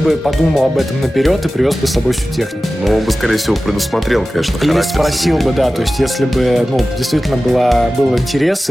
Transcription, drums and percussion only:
0.10 closed hi-hat medium
0.33 kick medium
0.33 closed hi-hat medium
0.57 closed hi-hat medium
0.79 snare loud
0.79 closed hi-hat medium
1.02 closed hi-hat medium
1.25 kick loud
1.25 closed hi-hat medium
1.49 closed hi-hat medium
1.71 snare loud
1.71 closed hi-hat medium
1.95 kick medium
1.95 closed hi-hat medium
2.18 kick medium
2.18 closed hi-hat medium
2.41 closed hi-hat medium
2.64 snare loud
2.64 closed hi-hat medium
2.87 kick medium
2.87 closed hi-hat medium
3.10 kick loud
3.10 crash medium
3.33 closed hi-hat medium
3.56 kick loud
3.56 snare loud
3.56 closed hi-hat medium
3.79 closed hi-hat medium
4.02 kick loud
4.02 closed hi-hat medium
4.25 closed hi-hat medium
4.48 kick loud
4.48 snare loud
4.48 closed hi-hat medium
4.71 closed hi-hat medium
4.94 kick loud
4.94 closed hi-hat medium
5.18 closed hi-hat medium
5.41 kick loud
5.41 snare loud
5.41 closed hi-hat medium
5.64 closed hi-hat medium
5.87 kick loud
5.87 closed hi-hat medium
6.10 closed hi-hat medium
6.33 kick loud
6.33 snare loud
6.33 closed hi-hat medium
6.56 closed hi-hat medium
6.79 kick loud
6.79 closed hi-hat medium
7.02 closed hi-hat medium
7.25 kick loud
7.25 snare loud
7.25 closed hi-hat medium
7.48 closed hi-hat medium
7.72 kick loud
7.72 closed hi-hat medium
7.95 closed hi-hat medium
8.17 kick loud
8.17 snare loud
8.17 closed hi-hat medium

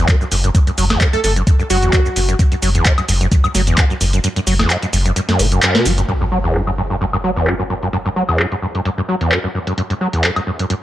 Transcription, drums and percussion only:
0.08 kick loud
0.08 clap loud
0.08 closed hi-hat medium
0.08 shaker soft
0.21 shaker soft
0.32 open hi-hat loud
0.32 shaker medium
0.44 closed hi-hat soft
0.44 shaker soft
0.55 kick loud
0.55 closed hi-hat medium
0.55 shaker soft
0.67 closed hi-hat soft
0.67 shaker soft
0.78 open hi-hat loud
0.78 shaker medium
0.90 snare medium
0.90 closed hi-hat medium
0.90 high woodblock medium
0.90 shaker soft
1.01 kick loud
1.01 clap loud
1.01 closed hi-hat medium
1.01 shaker soft
1.13 closed hi-hat soft
1.13 shaker soft
1.24 open hi-hat loud
1.24 shaker medium
1.36 closed hi-hat soft
1.36 shaker soft
1.47 kick loud
1.47 closed hi-hat medium
1.47 shaker soft
1.60 shaker soft
1.70 open hi-hat loud
1.70 shaker medium
1.83 closed hi-hat medium
1.83 shaker soft
1.93 kick loud
1.93 clap loud
1.93 closed hi-hat medium
1.93 shaker soft
2.06 shaker soft
2.16 open hi-hat loud
2.16 shaker medium
2.29 closed hi-hat medium
2.29 shaker soft
2.39 kick loud
2.39 closed hi-hat medium
2.39 shaker soft
2.52 closed hi-hat soft
2.52 shaker soft
2.62 open hi-hat medium
2.62 shaker medium
2.75 closed hi-hat medium
2.75 shaker soft
2.85 kick loud
2.85 clap loud
2.85 closed hi-hat medium
2.85 shaker soft
2.98 closed hi-hat soft
2.98 high woodblock medium
2.98 shaker soft
3.08 open hi-hat loud
3.08 shaker medium
3.21 closed hi-hat medium
3.21 shaker soft
3.32 kick loud
3.32 closed hi-hat medium
3.32 shaker soft
3.44 high woodblock medium
3.44 shaker soft
3.55 snare soft
3.55 open hi-hat medium
3.55 shaker medium
3.67 closed hi-hat medium
3.67 shaker soft
3.78 kick loud
3.78 clap loud
3.78 closed hi-hat medium
3.78 shaker soft
3.90 shaker soft
4.01 open hi-hat loud
4.01 shaker medium
4.13 closed hi-hat medium
4.13 shaker soft
4.24 closed hi-hat medium
4.24 shaker soft
4.36 closed hi-hat soft
4.36 shaker soft
4.47 open hi-hat medium
4.47 shaker medium
4.59 snare medium
4.59 high woodblock medium
4.59 shaker soft
4.70 clap loud
4.70 closed hi-hat medium
4.70 shaker soft
4.83 closed hi-hat soft
4.83 shaker soft
4.93 open hi-hat loud
4.93 shaker medium
5.06 closed hi-hat medium
5.06 shaker soft
5.16 closed hi-hat medium
5.16 shaker soft
5.29 snare medium
5.29 closed hi-hat soft
5.29 shaker soft
5.39 open hi-hat loud
5.39 shaker medium
5.52 closed hi-hat medium
5.52 shaker soft
5.62 clap loud
5.62 closed hi-hat medium
5.62 shaker soft
5.75 snare medium
5.75 closed hi-hat soft
5.75 shaker soft
5.85 open hi-hat loud
5.85 shaker medium
5.98 closed hi-hat medium
5.98 shaker soft
6.09 closed hi-hat medium
6.55 clap loud
6.55 closed hi-hat medium
6.67 closed hi-hat soft
6.67 high woodblock medium
6.90 closed hi-hat soft
7.01 closed hi-hat medium
7.13 high woodblock medium
7.36 closed hi-hat medium
7.47 clap loud
7.47 closed hi-hat medium
7.83 closed hi-hat soft
7.93 closed hi-hat medium
8.06 closed hi-hat soft
8.29 closed hi-hat soft
8.29 high woodblock medium
8.39 clap loud
8.39 closed hi-hat medium
8.52 closed hi-hat soft
8.75 closed hi-hat medium
8.85 closed hi-hat medium
9.21 closed hi-hat soft
9.32 clap loud
9.32 closed hi-hat medium
9.67 closed hi-hat soft
9.78 closed hi-hat medium
9.90 closed hi-hat soft
10.13 closed hi-hat soft
10.24 clap loud
10.24 closed hi-hat medium
10.36 closed hi-hat soft
10.36 high woodblock medium
10.59 closed hi-hat soft
10.70 closed hi-hat medium

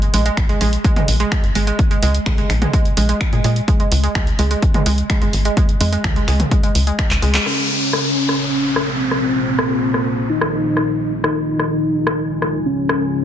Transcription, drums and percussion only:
0.02 closed hi-hat soft
0.14 open hi-hat loud
0.26 closed hi-hat soft
0.37 finger snap loud
0.37 kick loud
0.37 closed hi-hat medium
0.49 closed hi-hat soft
0.61 open hi-hat loud
0.73 closed hi-hat soft
0.84 kick loud
0.84 closed hi-hat medium
0.96 closed hi-hat soft
0.96 mid tom loud
1.08 open hi-hat loud
1.20 closed hi-hat soft
1.32 finger snap loud
1.32 kick loud
1.32 closed hi-hat medium
1.44 closed hi-hat soft
1.55 open hi-hat medium
1.67 closed hi-hat soft
1.79 kick loud
1.79 closed hi-hat medium
1.91 closed hi-hat soft
2.03 open hi-hat loud
2.15 closed hi-hat soft
2.26 finger snap loud
2.26 kick loud
2.26 closed hi-hat medium
2.26 mid tom medium
2.38 closed hi-hat soft
2.50 finger snap soft
2.50 open hi-hat medium
2.62 closed hi-hat soft
2.62 mid tom medium
2.73 kick loud
2.73 closed hi-hat medium
2.85 closed hi-hat soft
2.97 open hi-hat loud
3.09 closed hi-hat soft
3.21 finger snap loud
3.21 kick loud
3.21 closed hi-hat medium
3.33 closed hi-hat soft
3.44 open hi-hat medium
3.56 closed hi-hat soft
3.68 kick loud
3.68 closed hi-hat medium
3.80 closed hi-hat soft
3.92 open hi-hat loud
4.04 closed hi-hat soft
4.15 finger snap loud
4.15 kick loud
4.15 closed hi-hat medium
4.27 closed hi-hat soft
4.39 open hi-hat medium
4.51 closed hi-hat soft
4.62 kick loud
4.62 closed hi-hat medium
4.74 closed hi-hat soft
4.74 mid tom loud
4.86 open hi-hat loud
4.98 closed hi-hat soft
5.10 finger snap loud
5.10 kick loud
5.10 closed hi-hat medium
5.22 closed hi-hat soft
5.33 open hi-hat medium
5.45 closed hi-hat soft
5.57 kick loud
5.57 closed hi-hat medium
5.69 closed hi-hat soft
5.81 open hi-hat loud
5.93 closed hi-hat soft
6.04 finger snap loud
6.04 kick loud
6.04 closed hi-hat medium
6.04 mid tom medium
6.16 closed hi-hat soft
6.28 finger snap soft
6.28 open hi-hat medium
6.40 closed hi-hat soft
6.40 mid tom medium
6.51 kick loud
6.51 closed hi-hat medium
6.63 closed hi-hat soft
6.75 open hi-hat loud
6.87 closed hi-hat soft
6.99 finger snap loud
6.99 kick loud
6.99 closed hi-hat medium
7.11 clap medium
7.11 closed hi-hat soft
7.22 open hi-hat medium
7.34 clap loud
7.34 closed hi-hat soft
7.46 cross-stick soft
7.93 cross-stick medium
8.29 cross-stick soft
8.76 cross-stick medium
9.11 cross-stick soft
9.59 cross-stick medium
9.94 cross-stick soft
10.41 cross-stick medium
10.77 cross-stick soft
11.24 cross-stick medium
11.59 cross-stick medium
12.07 cross-stick medium
12.42 cross-stick medium
12.89 cross-stick medium

